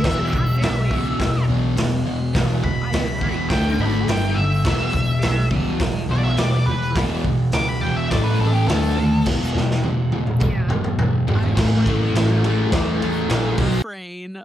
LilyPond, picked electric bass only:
\new Staff \with { instrumentName = "Picked electric bass" } { \clef bass \time 4/4 \key a \lydian \tempo 4 = 104 e,,8 e,,8 b,,8 cis,8 e,,8 b,,8 e,,8 e,,8 | e,,8 e,,8 cis,8 e,,8 d,8 gis,,8 g,,8 g,,8 | e,,8 e,,8 b,,8 cis,8 e,,8 b,,8 e,,8 e,,8 | e,,8 e,,8 cis,8 e,,8 a,,8 a,,8 d,8 dis,8 |
e,,8 e,,8 e,,8 e,,8 e,,8 e,,8 e,,8 gis,,8 | a,,4 a,,4 e,4 ais,,8 b,,8 | }